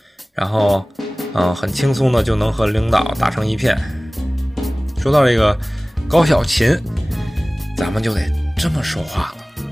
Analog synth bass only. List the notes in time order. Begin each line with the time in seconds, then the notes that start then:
2.18 G#1
2.78 A#1
3.37 C2
3.78 D#2
4.17 C2
4.57 C2
4.97 G1
5.38 G#1
5.97 A#1
6.57 A#1
6.97 G#1
7.37 G#1
8.17 D2
8.57 D#2
9.17 F2